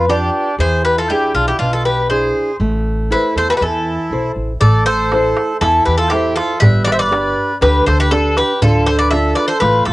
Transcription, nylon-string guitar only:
0, 0, Header, 1, 2, 480
1, 0, Start_track
1, 0, Key_signature, 0, "minor"
1, 0, Tempo, 501672
1, 563, Time_signature, 4, 2, 24, 8
1, 9496, End_track
2, 0, Start_track
2, 0, Title_t, "Nylon-string guitar"
2, 0, Program_c, 0, 24
2, 89, Note_on_c, 0, 65, 47
2, 93, Note_on_c, 0, 71, 43
2, 96, Note_on_c, 0, 74, 52
2, 471, Note_off_c, 0, 65, 0
2, 473, Note_off_c, 0, 71, 0
2, 475, Note_off_c, 0, 74, 0
2, 575, Note_on_c, 0, 52, 70
2, 1037, Note_off_c, 0, 52, 0
2, 1051, Note_on_c, 0, 62, 54
2, 1056, Note_on_c, 0, 64, 50
2, 1061, Note_on_c, 0, 68, 55
2, 1434, Note_off_c, 0, 62, 0
2, 1436, Note_off_c, 0, 64, 0
2, 1440, Note_off_c, 0, 68, 0
2, 1528, Note_on_c, 0, 47, 59
2, 1995, Note_off_c, 0, 47, 0
2, 2008, Note_on_c, 0, 62, 51
2, 2014, Note_on_c, 0, 64, 44
2, 2016, Note_on_c, 0, 68, 52
2, 2394, Note_off_c, 0, 62, 0
2, 2395, Note_off_c, 0, 64, 0
2, 2398, Note_off_c, 0, 68, 0
2, 2496, Note_on_c, 0, 57, 61
2, 2960, Note_off_c, 0, 57, 0
2, 2971, Note_on_c, 0, 64, 51
2, 2978, Note_on_c, 0, 69, 44
2, 2986, Note_on_c, 0, 72, 55
2, 3356, Note_off_c, 0, 64, 0
2, 3360, Note_off_c, 0, 69, 0
2, 3365, Note_off_c, 0, 72, 0
2, 3465, Note_on_c, 0, 52, 68
2, 3925, Note_off_c, 0, 52, 0
2, 3943, Note_on_c, 0, 64, 49
2, 3949, Note_on_c, 0, 69, 42
2, 3950, Note_on_c, 0, 72, 50
2, 4324, Note_off_c, 0, 64, 0
2, 4325, Note_off_c, 0, 69, 0
2, 4327, Note_off_c, 0, 72, 0
2, 4420, Note_on_c, 0, 57, 67
2, 4882, Note_off_c, 0, 57, 0
2, 4904, Note_on_c, 0, 64, 54
2, 4911, Note_on_c, 0, 69, 46
2, 4912, Note_on_c, 0, 72, 61
2, 5284, Note_off_c, 0, 64, 0
2, 5286, Note_off_c, 0, 69, 0
2, 5288, Note_off_c, 0, 72, 0
2, 5378, Note_on_c, 0, 52, 66
2, 5841, Note_off_c, 0, 52, 0
2, 5860, Note_on_c, 0, 64, 45
2, 5866, Note_on_c, 0, 69, 42
2, 5866, Note_on_c, 0, 72, 51
2, 6241, Note_off_c, 0, 64, 0
2, 6242, Note_off_c, 0, 72, 0
2, 6243, Note_off_c, 0, 69, 0
2, 6330, Note_on_c, 0, 55, 72
2, 6795, Note_off_c, 0, 55, 0
2, 6803, Note_on_c, 0, 62, 52
2, 6806, Note_on_c, 0, 67, 49
2, 6811, Note_on_c, 0, 71, 59
2, 7189, Note_off_c, 0, 62, 0
2, 7190, Note_off_c, 0, 67, 0
2, 7194, Note_off_c, 0, 71, 0
2, 7282, Note_on_c, 0, 50, 68
2, 7750, Note_off_c, 0, 50, 0
2, 7761, Note_on_c, 0, 62, 53
2, 7765, Note_on_c, 0, 67, 43
2, 7768, Note_on_c, 0, 71, 55
2, 8146, Note_off_c, 0, 62, 0
2, 8147, Note_off_c, 0, 67, 0
2, 8150, Note_off_c, 0, 71, 0
2, 8244, Note_on_c, 0, 50, 78
2, 8709, Note_off_c, 0, 50, 0
2, 8728, Note_on_c, 0, 62, 57
2, 8734, Note_on_c, 0, 69, 62
2, 8735, Note_on_c, 0, 65, 50
2, 9109, Note_off_c, 0, 62, 0
2, 9112, Note_off_c, 0, 69, 0
2, 9113, Note_off_c, 0, 65, 0
2, 9202, Note_on_c, 0, 57, 67
2, 9496, Note_off_c, 0, 57, 0
2, 9496, End_track
0, 0, End_of_file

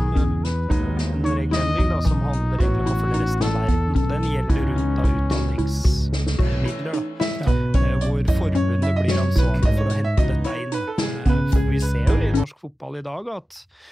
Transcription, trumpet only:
0, 0, Header, 1, 2, 480
1, 0, Start_track
1, 0, Tempo, 541516
1, 632, Time_signature, 7, 3, 24, 8
1, 11024, End_track
2, 0, Start_track
2, 0, Title_t, "Trumpet"
2, 0, Program_c, 0, 56
2, 0, Note_on_c, 0, 68, 71
2, 391, Note_on_c, 0, 71, 66
2, 405, Note_off_c, 0, 68, 0
2, 871, Note_off_c, 0, 71, 0
2, 1103, Note_on_c, 0, 73, 79
2, 1212, Note_off_c, 0, 73, 0
2, 1354, Note_on_c, 0, 75, 106
2, 1825, Note_on_c, 0, 63, 81
2, 1838, Note_off_c, 0, 75, 0
2, 2304, Note_on_c, 0, 66, 86
2, 2318, Note_off_c, 0, 63, 0
2, 3028, Note_on_c, 0, 69, 97
2, 3041, Note_off_c, 0, 66, 0
2, 3504, Note_off_c, 0, 69, 0
2, 3510, Note_on_c, 0, 69, 78
2, 3956, Note_off_c, 0, 69, 0
2, 4000, Note_on_c, 0, 61, 78
2, 5399, Note_off_c, 0, 61, 0
2, 11024, End_track
0, 0, End_of_file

